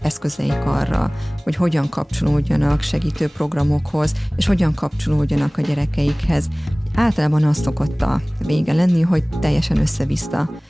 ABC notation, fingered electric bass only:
X:1
M:4/4
L:1/16
Q:"Swing 16ths" 1/4=68
K:Bbm
V:1 name="Fingered electric bass" clef=bass
z2 B,,,2 A,,,2 z3 B,,, B,,,2 A,,,2 z2 | F,,, z A,,, F,,, B,,, z A,,,2 z2 A,,,2 E,,2 A,,,2 | z2 B,,,2 A,,,2 z3 B,,, B,,,2 A,,,2 z2 |]